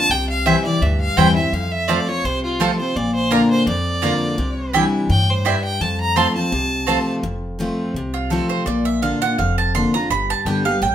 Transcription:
0.00 0.10 D4 soft
0.00 0.12 A5 loud
0.10 0.54 C2 medium
0.10 0.79 C3 medium
0.10 0.29 G5 medium
0.30 0.47 F5 loud
0.46 0.64 E3 medium
0.46 0.65 G3 medium
0.46 0.55 C4 medium
0.46 0.65 C4 medium
0.46 0.55 E4 medium
0.46 0.64 E4 medium
0.46 0.56 C5 medium
0.46 0.64 E5 medium
0.46 0.56 G5 medium
0.65 0.82 C4 medium
0.65 0.81 E4 medium
0.65 0.83 D5 loud
0.81 1.12 D2 medium
0.81 1.50 G2 medium
0.81 1.00 E5 medium
1.01 1.19 F5 loud
1.17 1.48 E2 medium
1.17 1.36 E3 medium
1.17 1.36 G3 medium
1.17 1.27 C4 medium
1.17 1.36 C4 loud
1.17 1.27 E4 medium
1.17 1.35 E4 medium
1.17 1.27 C5 medium
1.17 1.35 G5 loud
1.17 1.27 G5 loud
1.36 1.53 C4 medium
1.36 1.52 E4 medium
1.36 1.55 E5 medium
1.53 1.97 F2 medium
1.53 2.21 F2 medium
1.53 1.73 F5 medium
1.72 1.89 E5 loud
1.88 2.07 F3 medium
1.88 2.07 A3 medium
1.88 1.98 C4 medium
1.88 2.08 C4 medium
1.88 1.98 F4 medium
1.88 2.07 F4 medium
1.88 1.98 C5 loud
1.88 2.09 D5 medium
1.88 1.99 A5 medium
2.08 2.25 C4 soft
2.08 2.24 F4 medium
2.08 2.26 C#5 loud
2.24 2.68 C2 medium
2.24 2.93 C3 medium
2.24 2.43 C5 medium
2.44 2.62 F4 medium
2.60 2.78 F3 medium
2.60 2.79 A3 medium
2.60 2.70 C4 medium
2.60 2.79 C4 medium
2.60 2.70 F4 loud
2.60 2.79 F4 loud
2.60 2.79 A4 medium
2.60 2.70 C5 loud
2.60 2.70 A5 loud
2.79 2.96 C4 soft
2.79 2.95 F4 medium
2.79 2.97 C5 medium
2.96 3.40 A#1 medium
2.96 3.64 A#2 medium
2.96 3.14 D5 medium
3.15 3.33 C5 medium
3.31 3.65 D3 medium
3.31 3.41 A#3 medium
3.31 3.65 A#3 medium
3.31 3.66 D4 medium
3.31 3.41 F4 medium
3.31 3.66 F4 loud
3.31 3.50 A#4 medium
3.31 3.41 D5 medium
3.31 3.41 A#5 loud
3.51 3.66 C5 loud
3.67 4.11 F2 medium
3.67 4.35 F2 medium
3.67 4.70 D5 medium
4.02 4.37 D3 medium
4.02 4.12 A#3 medium
4.02 4.37 A#3 medium
4.02 4.37 D4 loud
4.02 4.12 F4 loud
4.02 4.38 F4 loud
4.02 4.12 D5 medium
4.02 4.12 A#5 medium
4.38 4.82 C2 medium
4.38 5.06 C3 loud
4.73 5.08 E3 medium
4.73 5.08 G3 medium
4.73 4.83 C4 medium
4.73 5.08 D4 medium
4.73 4.83 E4 medium
4.73 5.09 E4 medium
4.73 4.84 D5 medium
4.73 4.84 G5 loud
5.09 5.53 G2 medium
5.09 5.44 A2 medium
5.09 5.31 G5 loud
5.30 5.48 C5 medium
5.45 5.80 G2 medium
5.45 5.55 C4 medium
5.45 5.55 E4 loud
5.45 5.55 D5 loud
5.45 5.64 E5 medium
5.45 5.55 G5 medium
5.64 5.82 G5 medium
5.81 6.25 F2 medium
5.81 6.49 F2 medium
5.81 6.00 A5 medium
6.01 6.18 A#5 medium
6.16 6.35 F3 medium
6.16 6.35 A3 medium
6.16 6.26 C4 medium
6.16 6.35 C4 medium
6.16 6.26 F4 medium
6.16 6.35 F4 medium
6.16 6.26 C5 medium
6.16 6.27 A5 loud
6.16 6.35 C6 loud
6.35 6.53 C4 soft
6.35 6.52 F4 medium
6.35 7.11 A5 medium
6.52 6.96 C2 medium
6.52 7.20 C3 medium
6.87 7.22 F3 medium
6.87 7.22 A3 medium
6.87 6.97 C4 medium
6.87 7.23 C4 medium
6.87 6.97 F4 medium
6.87 7.23 F4 medium
6.87 6.97 C5 medium
6.87 6.98 A5 loud
7.23 7.67 F1 medium
7.23 7.92 F2 medium
7.59 7.93 F3 medium
7.59 7.94 A3 medium
7.59 7.94 C4 medium
7.59 7.94 F4 loud
7.94 8.39 C2 medium
7.94 8.64 C3 medium
8.14 8.30 F4 medium
8.30 8.65 F3 medium
8.30 8.65 A3 medium
8.30 8.66 C4 loud
8.30 8.66 F4 loud
8.30 8.49 A4 medium
8.49 8.65 C5 medium
8.66 9.11 A#1 medium
8.66 9.35 A#2 loud
8.66 8.85 D5 medium
8.85 9.02 E5 medium
9.02 9.21 D3 medium
9.02 9.21 A#3 medium
9.02 9.21 D4 medium
9.02 9.21 F4 medium
9.02 9.21 F5 medium
9.22 9.39 D4 medium
9.22 9.38 F4 medium
9.22 9.38 F#5 loud
9.38 9.83 F1 medium
9.38 10.07 F2 medium
9.38 9.57 F5 medium
9.58 9.74 A5 medium
9.75 9.93 D3 medium
9.75 9.93 A#3 medium
9.75 9.94 D4 loud
9.75 9.94 F4 loud
9.75 9.93 C6 loud
9.94 10.11 D4 soft
9.94 10.10 F4 medium
9.94 10.10 A#5 loud
10.10 10.32 G1 medium
10.10 10.80 G2 medium
10.10 10.29 B5 loud
10.30 10.46 A5 loud
10.45 10.76 G1 medium
10.45 10.65 D3 loud
10.45 10.65 G3 medium
10.45 10.65 B3 medium
10.45 10.64 G4 medium
10.45 10.65 G5 medium
10.65 10.82 B3 medium
10.65 10.81 G4 medium
10.65 10.81 F5 loud
10.82 10.95 A1 medium
10.82 10.95 A2 medium
10.82 10.95 G5 medium

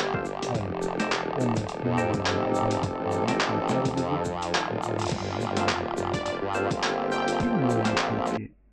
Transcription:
0.00 0.40 G1 loud
0.00 0.51 A#3 medium
0.00 0.50 F4 loud
0.00 2.79 G4 medium
0.14 0.27 A#3 medium
0.14 0.27 C4 medium
0.14 0.27 F4 medium
0.14 0.27 A4 medium
0.14 kick loud
0.25 shaker medium
0.42 0.52 G1 loud
0.42 closed hi-hat medium
0.42 shaker medium
0.54 1.14 F1 loud
0.54 5.08 F3 medium
0.54 5.08 D#4 medium
0.54 5.08 A4 loud
0.54 kick loud
0.54 closed hi-hat soft
0.54 shaker soft
0.82 shaker medium
0.99 1.12 C4 medium
0.99 1.12 D#4 medium
0.99 1.12 G4 medium
0.99 1.12 A4 medium
0.99 snare soft
0.99 closed hi-hat medium
0.99 shaker soft
1.11 1.38 E1 loud
1.11 clap loud
1.11 closed hi-hat medium
1.11 shaker soft
1.40 1.83 D#1 loud
1.40 shaker medium
1.55 kick loud
1.55 closed hi-hat medium
1.55 shaker soft
1.69 closed hi-hat medium
1.69 shaker soft
1.85 2.11 F2 loud
1.98 3.24 C4 medium
1.98 3.24 D#4 medium
1.98 3.24 G4 medium
1.98 3.24 A4 loud
1.98 shaker medium
2.14 2.97 F1 loud
2.14 kick loud
2.14 closed hi-hat medium
2.14 shaker medium
2.26 clap loud
2.26 closed hi-hat medium
2.26 shaker soft
2.55 shaker medium
2.71 closed hi-hat medium
2.71 shaker soft
2.83 8.38 F4 medium
2.83 kick loud
2.83 closed hi-hat medium
2.83 shaker soft
2.99 3.83 A1 loud
3.11 shaker medium
3.28 4.23 C4 medium
3.28 4.23 D#4 medium
3.28 4.23 G4 medium
3.28 4.23 A4 medium
3.28 snare soft
3.28 closed hi-hat medium
3.28 shaker soft
3.40 clap loud
3.40 closed hi-hat medium
3.40 shaker soft
3.69 snare soft
3.69 shaker medium
3.85 3.95 D#1 loud
3.85 kick loud
3.85 closed hi-hat medium
3.85 shaker soft
3.97 4.53 F2 loud
3.97 closed hi-hat medium
3.97 shaker soft
4.25 kick medium
4.25 shaker medium
4.42 closed hi-hat medium
4.42 shaker medium
4.54 5.10 D#1 medium
4.54 clap loud
4.54 closed hi-hat medium
4.54 shaker soft
4.83 shaker medium
4.99 closed hi-hat soft
4.99 shaker soft
5.02 closed hi-hat soft
5.06 closed hi-hat soft
5.08 closed hi-hat medium
5.10 5.95 G1 loud
5.10 8.38 A#3 medium
5.10 8.38 G4 loud
5.10 kick loud
5.10 closed hi-hat medium
5.10 shaker soft
5.12 closed hi-hat medium
5.12 crash medium
5.41 shaker medium
5.57 5.70 A#3 medium
5.57 5.70 C4 medium
5.57 5.70 F4 medium
5.57 5.70 A4 medium
5.57 snare soft
5.57 closed hi-hat medium
5.57 shaker medium
5.69 clap loud
5.69 closed hi-hat medium
5.69 shaker soft
5.97 6.40 F1 loud
5.97 shaker medium
6.13 6.21 D5 medium
6.13 kick loud
6.13 closed hi-hat medium
6.13 shaker medium
6.26 6.36 D5 medium
6.26 closed hi-hat medium
6.26 shaker soft
6.42 6.68 G2 medium
6.54 7.81 A#3 medium
6.54 7.81 C4 medium
6.54 7.81 F4 medium
6.54 7.81 A4 loud
6.54 shaker medium
6.71 7.54 G1 loud
6.71 kick loud
6.71 closed hi-hat medium
6.71 shaker medium
6.83 clap loud
6.83 closed hi-hat medium
6.83 shaker soft
7.12 7.69 G5 loud
7.12 shaker medium
7.28 closed hi-hat medium
7.28 shaker medium
7.40 kick loud
7.40 closed hi-hat medium
7.40 shaker soft
7.56 8.38 A#1 medium
7.70 shaker loud
7.85 8.38 A#3 medium
7.85 8.38 C4 medium
7.85 8.38 F4 medium
7.85 8.38 A4 loud
7.85 snare soft
7.85 closed hi-hat medium
7.85 shaker soft
7.97 clap loud
7.97 closed hi-hat medium
7.97 shaker soft
8.26 snare soft
8.26 shaker loud
8.32 snare soft

